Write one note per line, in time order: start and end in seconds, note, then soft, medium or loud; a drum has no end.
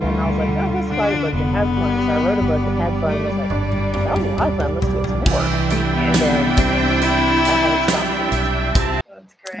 0.00 1.29 D2 medium
0.00 0.26 D3 medium
0.00 1.73 D3 medium
0.00 0.93 G3 medium
0.00 1.73 A3 medium
0.00 1.73 F4 medium
0.05 1.73 A3 medium
0.26 0.46 D3 soft
0.47 0.67 D3 soft
0.69 0.89 D3 soft
0.90 1.11 D3 soft
0.90 1.34 D4 medium
1.12 1.32 D3 soft
1.33 1.76 F1 medium
1.33 1.54 D3 soft
1.33 3.03 B3 medium
1.55 1.76 D3 soft
1.76 2.37 G1 medium
1.76 5.23 G3 medium
1.76 1.97 G3 medium
1.76 5.22 D4 soft
1.76 5.23 D5 medium
1.98 2.19 G3 soft
2.20 2.40 G3 soft
2.41 3.46 G1 medium
2.41 2.62 G3 soft
2.63 2.84 G3 soft
2.85 3.05 G3 soft
3.07 3.27 G3 soft
3.07 3.31 A3 medium
3.29 3.71 G3 soft
3.29 4.83 G3 medium
3.50 4.78 G1 medium
3.50 5.22 D4 medium
3.50 high tom soft
3.72 3.93 G3 soft
3.72 high tom soft
3.94 4.16 G3 soft
3.94 mid tom medium
4.16 4.38 G3 soft
4.16 mid tom medium
4.38 4.59 G3 soft
4.38 mid tom medium
4.60 4.82 G3 soft
4.60 mid tom medium
4.82 5.23 B1 medium
4.82 5.03 G3 soft
4.82 floor tom medium
5.04 5.26 G3 soft
5.04 floor tom medium
5.25 6.54 C2 loud
5.25 8.71 E3 medium
5.25 8.71 D4 medium
5.25 8.72 E4 medium
5.25 9.01 E5 medium
5.25 8.72 G5 medium
5.25 kick loud
5.25 crash loud
5.70 6.57 G3 medium
5.70 5.80 A3 medium
5.70 closed hi-hat medium
5.92 6.60 B3 medium
6.14 7.84 C3 medium
6.14 snare loud
6.14 closed hi-hat medium
6.57 8.28 C2 medium
6.57 7.87 G3 soft
6.57 7.03 C4 medium
6.57 kick medium
6.57 closed hi-hat medium
7.01 8.71 C4 medium
7.01 8.32 E4 loud
7.01 closed hi-hat medium
7.45 closed hi-hat medium
7.88 8.73 G3 medium
7.88 snare loud
7.88 closed hi-hat medium
8.32 8.72 B1 medium
8.32 closed hi-hat medium
8.75 9.01 C2 loud
8.75 9.01 C3 medium
8.75 9.01 C4 loud
8.75 9.01 F4 medium
8.75 9.01 A5 medium
8.75 kick loud
8.75 closed hi-hat medium